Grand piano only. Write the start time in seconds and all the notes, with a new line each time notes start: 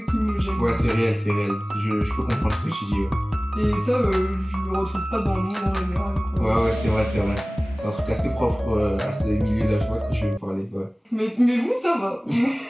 0.08 E6
0.29 D#6
0.49 C#6
0.69 D#6
0.89 E6
1.30 C#6
1.50 D#6
1.70 E6
1.91 D#6
2.11 C#6
2.31 E6
2.52 D#6
2.72 C#6
2.92 B5
3.12 C#6
3.32 E6
3.53 D#6
3.73 C#6
3.93 D#6
4.14 E6
4.54 C#6
4.74 D#6
4.95 E6
5.15 D#6
5.35 C#6
5.56 E6
5.76 D#6
5.96 C#6
6.16 C#6
6.57 E5
6.77 D#5
6.97 C#5
7.18 D#5
7.38 E5
7.79 C#5
7.99 D#5
8.19 E5
8.39 D#5
8.59 C#5
8.80 E5
9.00 D#5
9.20 C#5
9.41 B4
9.61 C#5
9.81 E5
10.01 D#5
10.22 C#5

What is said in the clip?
qui me gêne. ouais c'est réel c'est réel je, je peux comprendre ce que tu dis ouais Et ça, euh, je le retrouve pas dans le monde en général, quoi. ouais ouais c'est vrai c'est vrai c'est un truc assez propre euh, à ce milieu là je vois de quoi tu veux parler ouais Mais, mais vous, ça va.